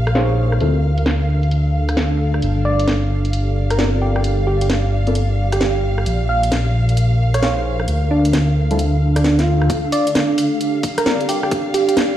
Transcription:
Already playing: detuned saw bass A#1, ambient pad A#4 F5, violin section F5
0.07 cross-stick, closed hi-hat
0.15 synth stab D#4 G#4 C5 C#5 F5, snare
0.52 cross-stick
0.61 detuned saw bass D2, synth stab G3 C4 E4 F4 A4, ambient pad D4, closed hi-hat
0.76 ambient pad A4
0.98 closed hi-hat
1.06 snare, closed hi-hat
1.43 closed hi-hat
1.51 closed hi-hat
1.89 cross-stick, closed hi-hat
1.97 snare
2.34 cross-stick
2.42 detuned saw bass G1, ambient pad G4, violin section F5, closed hi-hat
2.65 ambient pad D5, soft synth lead D5
2.80 closed hi-hat
2.88 snare, closed hi-hat
3.25 closed hi-hat
3.33 closed hi-hat
3.70 soft synth lead A#4, cross-stick, closed hi-hat
3.79 synth stab C4 F4 A4 A#4 D5, soft synth lead A#4, snare
4.02 soft synth lead G4
4.16 soft synth lead G4, cross-stick
4.24 closed hi-hat
4.47 soft synth lead G4
4.61 soft synth lead G4, closed hi-hat
4.70 snare, closed hi-hat
5.07 synth stab C4 F4 A4 A#4 D5, closed hi-hat
5.15 closed hi-hat
5.52 soft synth lead G4, cross-stick, closed hi-hat
5.61 snare
5.98 cross-stick
6.06 detuned saw bass A#1, ambient pad A#4, closed hi-hat
6.29 soft synth lead F5, ambient pad F5
6.43 closed hi-hat
6.52 snare, closed hi-hat
6.89 closed hi-hat
6.97 closed hi-hat
7.34 soft synth lead C#5, cross-stick, closed hi-hat
7.42 synth stab D#4 G#4 C5 C#5 F5, soft synth lead C#5, snare
7.80 cross-stick
7.88 detuned saw bass D2, ambient pad D4, closed hi-hat
8.10 soft synth lead D4, ambient pad A4
8.25 closed hi-hat
8.33 snare, closed hi-hat
8.71 synth stab G3 C4 E4 F4 A4, closed hi-hat
8.79 closed hi-hat
9.16 soft synth lead D4, cross-stick, closed hi-hat
9.24 soft synth lead D4, snare
9.39 soft synth lead F4, snare, closed hi-hat
9.62 cross-stick
9.70 ambient pad G4, violin section F5, kick, closed hi-hat
9.92 soft synth lead D5, open hi-hat
10.07 ambient pad D5, closed hi-hat
10.15 snare, closed hi-hat
10.38 open hi-hat
10.61 closed hi-hat
10.83 kick, open hi-hat
10.98 soft synth lead A#4, cross-stick, closed hi-hat
11.06 synth stab C4 F4 A4 A#4 D5, soft synth lead A#4, snare
11.21 closed hi-hat
11.29 soft synth lead G4, open hi-hat
11.43 soft synth lead G4, cross-stick
11.51 kick, closed hi-hat
11.74 soft synth lead G4, open hi-hat
11.88 soft synth lead G4, closed hi-hat
11.97 snare, closed hi-hat

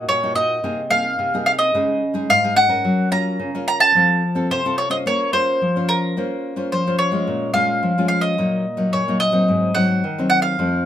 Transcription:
Already playing: nylon-string guitar A#3 D#4 F#4
0.09 nylon-string guitar A#2, mandolin C#5
0.23 nylon-string guitar A#3 D#4 F#4
0.34 nylon-string guitar A#3 D#4 F#4, mandolin D#5
0.64 nylon-string guitar C3 A#3 D#4 G#4
0.90 nylon-string guitar A#3 D#4 G#4, mandolin F5
1.19 nylon-string guitar C3
1.34 nylon-string guitar A#3 D#4 G#4
1.46 mandolin F5
1.59 mandolin D#5
1.75 nylon-string guitar C#3 G#3 D#4 G#4
2.14 nylon-string guitar G#3 D#4 G#4
2.30 nylon-string guitar G#2, mandolin F5
2.44 nylon-string guitar G#3 D#4 G#4
2.56 mandolin F#5
2.68 nylon-string guitar C#4 A#4
2.85 nylon-string guitar F#3
3.11 nylon-string guitar C#4 F4 A#4, mandolin A#5
3.39 nylon-string guitar C#3
3.55 nylon-string guitar C#4 F4 A#4
3.68 mandolin A#5
3.80 mandolin A5
3.95 nylon-string guitar F3 C4 F4 A4
4.35 nylon-string guitar C4 F4 A4
4.51 nylon-string guitar C3, mandolin C5
4.65 nylon-string guitar C4 F4 A4
4.78 mandolin C#5
4.90 nylon-string guitar C#4 F4 C5, mandolin D#5
5.06 nylon-string guitar A#3, mandolin C#5
5.33 nylon-string guitar C#4 F4 C5, mandolin C5
5.62 nylon-string guitar F3
5.76 nylon-string guitar C#4 F4 C5
5.89 mandolin A#4
6.17 nylon-string guitar A#3 C#4 F4 C5
6.56 nylon-string guitar C#4 F4 C5
6.72 nylon-string guitar F3, mandolin C5
6.87 nylon-string guitar C#4 F4 C5
6.99 mandolin C#5
7.12 nylon-string guitar G#3 C#4 F4
7.27 nylon-string guitar A#2
7.53 nylon-string guitar G#3 C#4 F4, mandolin F5
7.83 nylon-string guitar F3
7.98 nylon-string guitar G#3 C#4 F4
8.08 mandolin F5
8.21 mandolin D#5
8.38 nylon-string guitar A#2 F#3 A#3 D#4
8.77 nylon-string guitar F#3 A#3 D#4
8.93 nylon-string guitar A#2, mandolin C#5
9.08 nylon-string guitar F#3 A#3 D#4
9.20 mandolin D#5
9.32 nylon-string guitar F#3 C4 D#4
9.48 nylon-string guitar G#2
9.75 nylon-string guitar F#3 C4 D#4, mandolin F#5
10.04 nylon-string guitar D#3
10.18 nylon-string guitar F#3 C4 D#4
10.30 mandolin F#5
10.42 mandolin F5
10.59 nylon-string guitar F2 F3 A3 C4

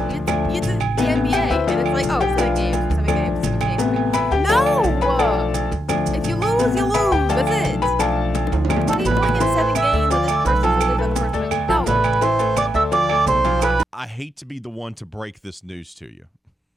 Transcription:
Already playing: upright piano F3 A3 D4
0.09 upright bass D2, cowbell, high conga, maracas
0.27 upright piano F3 A3 D4, cowbell, high conga, low conga, low agogo, claves, maracas
0.44 upright bass B1, high conga, low conga
0.62 upright bass A1, cowbell, high conga, low agogo, maracas
0.80 cowbell, high conga, low agogo, claves, maracas
0.97 upright piano C3 A3 B3, cowbell, high conga, low agogo, maracas
1.16 high conga, low agogo
1.33 upright piano G4 G5, cowbell, high conga, low agogo, claves, maracas
1.50 upright bass D2, upright piano E4 B4 C5 E5, maracas
1.67 upright piano F3 A3 D4 F4 A4 D5 F5, cowbell, high conga, low agogo, maracas
1.86 high conga, low agogo, claves
2.03 upright bass B1, cowbell, high conga, maracas
2.21 upright piano G4 G5, cowbell, low agogo, maracas
2.38 upright piano F3 A3 D4 F4 B4 D5 F5, cowbell, high bongo, low agogo, claves, maracas
2.56 high conga, maracas
2.73 cowbell, high bongo, high conga, low agogo, maracas
2.90 upright bass D2, cowbell, high bongo, high conga, maracas
3.08 upright piano F3 A3 D4, cowbell, high conga, low conga, low agogo, claves, maracas
3.25 upright bass B1, high conga, low conga
3.43 upright bass A1, cowbell, low bongo, high conga, low agogo, maracas
3.61 cowbell, low bongo, high conga, low agogo, claves, maracas
3.78 upright piano C3 A3 B3, cowbell, high conga, low agogo, maracas
3.96 low agogo
4.13 upright piano B4 E5 B5, cowbell, high conga, low agogo, claves, maracas
4.31 upright bass D2, upright piano G4 G5, maracas
4.49 upright piano F3 A3 D4 A4 D5 F5 A5, cowbell, low agogo, maracas
4.66 high conga, low agogo, claves
4.83 upright bass B1, cowbell, high conga, low timbale, maracas
5.01 upright piano B4 B5, cowbell, low agogo, maracas
5.19 upright piano F3 A3 D4 A4 D5 F5 A5, cowbell, high conga, low agogo, claves, maracas
5.37 high conga
5.54 cowbell, high conga, low agogo, maracas
5.71 upright bass D2, cowbell, high conga, maracas
5.89 upright piano F3 A3 D4, cowbell, high conga, low conga, low agogo, claves, maracas
6.06 upright bass B1, maracas
6.24 upright bass A1, cowbell, high conga, low agogo, maracas
6.42 cowbell, high conga, low agogo, claves, maracas
6.59 upright piano C3 A3 B3, cowbell, high conga, low agogo, maracas
6.77 low agogo, maracas
6.94 upright piano B4 E5 B5, cowbell, high conga, low agogo, claves, maracas
7.11 upright bass D2, upright piano G4 G5, maracas
7.29 upright piano F3 A3 D4 A4 D5 F5 A5, cowbell, high conga, low agogo, maracas
7.47 low agogo, claves
7.64 upright bass B1, cowbell, high conga, maracas
7.82 upright piano B4 B5, cowbell, low agogo, maracas
7.99 upright piano F3 A3 D4 A4 D5 F5 A5, cowbell, low agogo, claves, maracas
8.18 high conga
8.35 cowbell, high bongo, high conga, low agogo, maracas
8.47 high bongo
8.52 upright bass D2, cowbell, high conga, high timbale, maracas
8.65 high timbale
8.69 upright piano F3 A3 D4, cowbell, high bongo, high conga, low conga, low agogo, claves, maracas
8.76 low timbale
8.81 low bongo
8.87 upright bass B1, melodica A4 A5, high conga, low conga, high timbale, maracas
8.93 low bongo
9.00 low timbale
9.05 upright bass A1, melodica B4 B5, cowbell, low bongo, high conga, low agogo, maracas
9.11 low timbale
9.17 low bongo
9.22 cowbell, high conga, low timbale, low agogo, claves, maracas
9.29 low bongo
9.35 low timbale
9.40 upright piano E3 E4 E5, melodica C5 C6, cowbell, low agogo, maracas
9.58 upright piano A3 A4 B4, high conga, low agogo
9.75 melodica E5 E6, cowbell, high conga, low agogo, claves, maracas
9.92 upright bass D2, upright piano A3 A4 D5, maracas
10.10 upright piano F3 F4 F5, melodica D5 D6, cowbell, low agogo, maracas
10.28 upright piano A3 A4 D5, high conga, low agogo, claves, maracas
10.45 upright bass B1, melodica B4 B5, cowbell, high conga, maracas
10.63 upright piano F3 F4 F5, melodica A4 A5, cowbell, low agogo, maracas
10.81 cowbell, low agogo, claves, maracas
10.98 upright piano A3 A4 B4, high conga
11.16 cowbell, high conga, low agogo, maracas
11.33 upright bass D2, upright piano A3 A4 D5, cowbell, high conga, maracas
11.51 cowbell, high conga, low conga, low agogo, claves, maracas
11.68 upright bass B1, upright piano F3 F4 F5, melodica A4 A5, high conga
11.86 upright bass A1, upright piano A3 A4 D5, melodica B4 B5, cowbell, high conga, low timbale, low agogo, maracas
12.04 cowbell, high conga, low agogo, claves, maracas
12.21 upright piano E3 E4 E5, melodica C5 C6, cowbell, high conga, low agogo, maracas
12.39 upright piano A3 A4 B4, high conga, low agogo, maracas
12.57 melodica D5 D6, cowbell, high conga, low agogo, claves, maracas
12.74 upright bass D2, upright piano A3 A4 D5, melodica E5 E6, maracas
12.92 upright piano F3 F4 F5, melodica D5 D6, cowbell, high conga, low agogo, maracas
13.09 upright piano A3 A4 D5, high conga, low agogo, claves
13.26 upright bass B1, melodica C5 C6, cowbell, high conga, low timbale, maracas
13.44 upright piano F3 F4 F5, cowbell, low agogo, maracas
13.62 melodica B4 B5, cowbell, high conga, high timbale, low agogo, claves, maracas
13.80 upright piano A3, high conga, high timbale, maracas

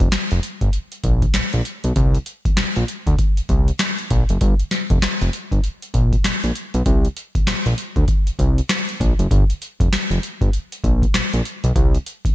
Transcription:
0.00 analog synth bass F1, kick, closed hi-hat
0.12 snare, clap, closed hi-hat
0.31 analog synth bass F1, closed hi-hat
0.43 closed hi-hat
0.61 analog synth bass G1, kick, closed hi-hat
0.73 closed hi-hat
0.92 closed hi-hat
1.04 analog synth bass A#1, kick, closed hi-hat
1.22 kick, closed hi-hat
1.34 analog synth bass A#1, snare, clap, closed hi-hat
1.53 analog synth bass A#1, closed hi-hat
1.65 closed hi-hat
1.84 analog synth bass B1, closed hi-hat
1.96 analog synth bass C2, kick, closed hi-hat
2.15 closed hi-hat
2.26 closed hi-hat
2.45 analog synth bass A#1, kick, closed hi-hat
2.57 analog synth bass A#1, snare, clap, closed hi-hat
2.76 analog synth bass A#1, closed hi-hat
2.88 closed hi-hat
3.07 analog synth bass D2, kick, closed hi-hat
3.19 kick, closed hi-hat
3.37 closed hi-hat
3.49 analog synth bass C2, kick, closed hi-hat
3.68 closed hi-hat
3.79 snare, clap, closed hi-hat
3.99 closed hi-hat
4.10 analog synth bass A#1, kick, closed hi-hat
4.29 analog synth bass F#1, closed hi-hat
4.41 analog synth bass G1, kick, closed hi-hat
4.60 closed hi-hat
4.71 snare, closed hi-hat
4.90 analog synth bass F1, kick, closed hi-hat
5.02 snare, clap, closed hi-hat
5.21 analog synth bass F1, closed hi-hat
5.33 closed hi-hat
5.52 analog synth bass G1, kick, closed hi-hat
5.64 closed hi-hat
5.82 closed hi-hat
5.94 analog synth bass A#1, kick, closed hi-hat
6.13 kick, closed hi-hat
6.25 analog synth bass A#1, snare, clap, closed hi-hat
6.44 analog synth bass A#1, closed hi-hat
6.55 closed hi-hat
6.74 analog synth bass B1, closed hi-hat
6.86 analog synth bass C2, kick, closed hi-hat
7.05 closed hi-hat
7.17 closed hi-hat
7.35 analog synth bass A#1, kick, closed hi-hat
7.47 analog synth bass A#1, snare, clap, closed hi-hat
7.66 analog synth bass A#1, closed hi-hat
7.78 closed hi-hat
7.96 analog synth bass D2, kick, closed hi-hat
8.08 kick, closed hi-hat
8.27 closed hi-hat
8.39 analog synth bass C2, kick, closed hi-hat
8.58 closed hi-hat
8.69 snare, clap, closed hi-hat
8.89 closed hi-hat
9.00 analog synth bass A#1, kick, closed hi-hat
9.19 analog synth bass F#1, closed hi-hat
9.31 analog synth bass G1, kick, closed hi-hat
9.50 closed hi-hat
9.62 closed hi-hat
9.80 analog synth bass F1, kick, closed hi-hat
9.93 snare, clap, closed hi-hat
10.11 analog synth bass F1, closed hi-hat
10.23 closed hi-hat
10.41 analog synth bass G1, kick, closed hi-hat
10.53 closed hi-hat
10.72 closed hi-hat
10.84 analog synth bass A#1, kick, closed hi-hat
11.02 kick, closed hi-hat
11.14 analog synth bass A#1, snare, clap, closed hi-hat
11.34 analog synth bass A#1, closed hi-hat
11.45 closed hi-hat
11.64 analog synth bass B1, closed hi-hat
11.76 analog synth bass C2, kick, closed hi-hat
11.95 closed hi-hat
12.06 closed hi-hat
12.25 analog synth bass A#1, kick, closed hi-hat

